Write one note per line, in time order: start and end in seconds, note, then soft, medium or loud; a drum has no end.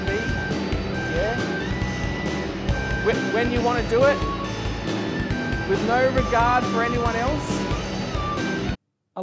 0.07 0.28 D2 loud
0.07 0.50 G2 loud
0.07 0.49 D3 medium
0.07 0.30 G3 loud
0.07 0.27 B3 loud
0.07 0.27 D4 loud
0.07 0.50 G5 medium
0.07 kick loud
0.07 crash medium
0.19 snare soft
0.28 0.49 E1 medium
0.28 0.51 G3 medium
0.28 0.51 B3 medium
0.28 0.51 D4 medium
0.28 kick medium
0.28 crash medium
0.50 0.71 D#2 loud
0.50 0.71 D3 medium
0.50 0.73 G3 medium
0.50 0.72 B3 medium
0.50 0.72 D4 loud
0.50 0.93 E5 loud
0.50 snare loud
0.50 crash medium
0.72 0.92 E1 loud
0.72 0.94 E3 medium
0.72 0.94 G3 medium
0.72 0.95 B3 medium
0.72 0.96 E4 medium
0.72 kick loud
0.72 crash medium
0.93 1.15 E1 loud
0.93 1.37 E3 medium
0.93 1.18 G3 medium
0.93 1.16 B3 loud
0.93 1.16 E4 loud
0.93 1.14 G5 loud
0.93 crash medium
1.16 1.36 E1 medium
1.16 1.38 G3 medium
1.16 1.38 B3 medium
1.16 1.40 E4 medium
1.16 1.61 G5 loud
1.16 kick medium
1.16 crash medium
1.38 1.58 E2 loud
1.38 1.81 E3 medium
1.38 1.82 G3 medium
1.38 1.82 B3 medium
1.38 1.83 E4 medium
1.38 snare loud
1.38 crash medium
1.50 snare soft
1.59 1.80 B1 medium
1.59 2.43 B5 loud
1.59 crash medium
1.71 kick medium
1.81 2.02 B1 loud
1.81 2.25 E3 medium
1.81 2.05 G3 medium
1.81 2.04 B3 loud
1.81 2.04 E4 loud
1.81 kick medium
1.81 crash medium
1.93 snare soft
2.03 2.23 D2 medium
2.03 2.25 G3 medium
2.03 2.26 B3 medium
2.03 2.27 E4 medium
2.03 kick medium
2.03 crash medium
2.24 2.45 D2 medium
2.24 2.68 E3 medium
2.24 2.47 G3 medium
2.24 2.46 B3 medium
2.24 2.46 E4 medium
2.24 snare loud
2.24 crash medium
2.46 2.67 E1 loud
2.46 2.68 G3 medium
2.46 2.68 B3 medium
2.46 2.70 E4 medium
2.46 crash medium
2.68 2.89 C2 loud
2.68 3.12 C3 loud
2.68 3.10 E3 loud
2.68 2.91 G3 loud
2.68 2.90 C4 medium
2.68 2.90 E4 loud
2.68 3.13 G5 loud
2.68 kick loud
2.68 crash loud
2.90 3.11 C2 loud
2.90 3.10 G3 medium
2.90 3.11 C4 medium
2.90 3.12 E4 medium
2.90 kick medium
2.90 crash medium
3.11 3.33 C3 loud
3.11 3.53 E3 medium
3.11 3.54 G3 medium
3.11 3.54 C4 medium
3.11 3.55 E4 medium
3.11 3.58 G5 medium
3.11 snare loud
3.11 crash loud
3.24 snare soft
3.34 3.54 G2 medium
3.34 crash medium
3.45 kick medium
3.54 3.76 G2 loud
3.54 3.99 C3 medium
3.54 3.98 E3 loud
3.54 3.78 G3 loud
3.54 3.77 C4 loud
3.54 3.76 E4 loud
3.54 kick loud
3.54 crash medium
3.58 3.98 E5 loud
3.69 snare soft
3.77 3.98 A1 medium
3.77 3.98 G3 medium
3.77 3.99 C4 medium
3.77 3.99 E4 medium
3.77 kick medium
3.77 crash medium
3.99 4.19 G#1 medium
3.99 4.20 E3 medium
3.99 4.20 G3 medium
3.99 4.20 C4 medium
3.99 4.20 E4 medium
3.99 4.41 C#5 loud
3.99 snare loud
3.99 crash medium
4.21 4.41 A1 medium
4.21 4.42 A2 medium
4.21 4.43 E3 medium
4.21 4.43 A3 medium
4.21 4.44 C#4 medium
4.21 4.45 E4 medium
4.21 kick loud
4.21 crash medium
4.42 4.63 A1 loud
4.42 4.87 A2 loud
4.42 4.86 E3 loud
4.42 4.66 A3 loud
4.42 4.65 C#4 loud
4.42 4.65 E4 loud
4.42 4.84 A5 loud
4.42 crash loud
4.65 4.84 A1 medium
4.65 4.86 A3 medium
4.65 4.87 C#4 medium
4.65 4.88 E4 medium
4.65 kick medium
4.65 crash medium
4.85 5.06 A2 loud
4.85 5.30 E3 medium
4.85 5.30 A3 medium
4.85 5.31 C#4 medium
4.85 5.32 E4 medium
4.85 5.32 A5 medium
4.85 snare loud
4.85 crash medium
4.99 snare soft
5.08 5.28 E2 medium
5.08 crash medium
5.20 kick medium
5.30 5.51 E2 loud
5.30 5.74 A2 loud
5.30 5.72 E3 loud
5.30 5.53 A3 loud
5.30 5.52 C#4 loud
5.30 5.51 E4 loud
5.30 5.76 G5 loud
5.30 kick loud
5.30 crash medium
5.43 snare soft
5.52 5.72 G1 medium
5.52 5.73 A3 medium
5.52 5.73 C#4 medium
5.52 5.74 E4 medium
5.52 kick medium
5.52 crash medium
5.73 5.93 G1 loud
5.73 6.16 E3 medium
5.73 5.97 A3 medium
5.73 5.96 C#4 loud
5.73 5.95 E4 loud
5.73 6.17 E5 medium
5.73 snare loud
5.73 crash medium
5.95 6.16 A1 loud
5.95 6.17 A3 medium
5.95 6.17 C#4 medium
5.95 6.16 E4 medium
5.95 crash medium
6.17 6.38 G1 loud
6.17 6.62 G2 medium
6.17 6.61 D3 medium
6.17 6.41 G3 loud
6.17 6.40 B3 loud
6.17 6.39 D4 loud
6.17 6.61 D5 loud
6.17 kick loud
6.17 crash loud
6.40 6.60 G1 medium
6.40 6.63 G3 medium
6.40 6.63 B3 medium
6.40 6.63 D4 medium
6.40 kick medium
6.40 crash medium
6.61 6.81 G2 loud
6.61 7.04 D3 medium
6.61 7.05 G3 medium
6.61 7.06 B3 medium
6.61 7.06 D4 medium
6.61 7.02 D5 medium
6.61 snare loud
6.61 crash medium
6.73 snare soft
6.83 7.03 D2 medium
6.83 crash medium
6.95 kick medium
7.05 7.25 D2 loud
7.05 7.48 G2 loud
7.05 7.48 D3 loud
7.05 7.28 G3 loud
7.05 7.28 B3 loud
7.05 7.26 D4 loud
7.05 7.72 B4 medium
7.05 kick loud
7.05 crash medium
7.18 snare soft
7.27 7.47 E1 medium
7.27 7.49 G3 medium
7.27 7.49 B3 medium
7.27 7.50 D4 medium
7.27 kick medium
7.27 crash medium
7.49 7.71 E1 loud
7.49 7.69 D3 medium
7.49 7.70 G3 medium
7.49 7.70 B3 loud
7.49 7.69 D4 medium
7.49 snare loud
7.49 crash medium
7.70 7.91 E1 loud
7.70 7.91 E3 medium
7.70 7.92 G3 medium
7.70 7.92 B3 medium
7.70 7.93 E4 medium
7.70 8.18 E5 medium
7.70 kick loud
7.70 crash loud
7.92 8.12 E1 loud
7.92 8.35 E3 medium
7.92 8.16 G3 loud
7.92 8.14 B3 loud
7.92 8.13 E4 loud
7.92 crash medium
8.14 8.34 E1 medium
8.14 8.36 G3 medium
8.14 8.36 B3 medium
8.14 8.38 E4 medium
8.14 8.32 D5 medium
8.14 kick medium
8.14 crash medium
8.36 8.56 E2 loud
8.36 8.76 E3 medium
8.36 8.76 G3 medium
8.36 8.76 B3 medium
8.36 8.76 E4 medium
8.36 8.56 G5 medium
8.36 snare loud
8.36 crash medium
8.48 snare soft
8.58 8.76 B1 medium
8.58 8.76 F#5 loud
8.58 crash medium
8.69 kick medium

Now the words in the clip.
be, yeah, when you want to do it with no regard for anyone else, a